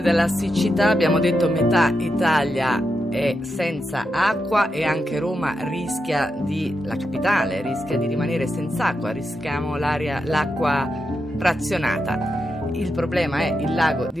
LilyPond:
<<
  \new Staff \with { instrumentName = "Felt piano" } { \time 3/4 \key c \major \tempo 4 = 115 << { r2. | r2. | r2. | r4. a''8 fis''8 d''8 |
r2. | r2. | r2. | r2. |
r2. | } \\ { r4. <e' c''>8 <f' d''>8 <e' c''>8 | <f' d''>2~ <f' d''>8 r8 | r4. c''8 d''8 e''8 | <fis' a' c''>2 r4 |
r4. d''8 e''8 f''8 | <f' g' d''>2 r4 | r4. e''16 f''16 g''16 a''16 g''8 | r4. d''16 e''16 fis''16 g''16 fis''8 |
r4. d''16 e''16 g''16 f''16 e''16 c''16 | } >> }
  \new Staff \with { instrumentName = "Felt piano" } { \clef bass \time 3/4 \key c \major <g,, g,>4 <f g c'>4 <f g c'>4 | <bes,, bes,>4 <g bes d'>4 <g bes d'>4 | c8 g8 e'8 b'8 g4 | d8 a8 c'8 a8 c'4 |
g,8 d8 c'8 d'8 d4 | bes,8 f8 d'8 f8 d'4 | e,8 b,8 d8 g8 b,4 | d,8 a,8 d8 fis8 a,4 |
e,8 b,8 d8 g8 b,4 | }
>>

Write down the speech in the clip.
della siccità, abbiamo detto metà Italia è senza acqua e anche Roma rischia di, la capitale, rischia di rimanere senza acqua, rischiamo l'acqua razionata. Il problema è il lago di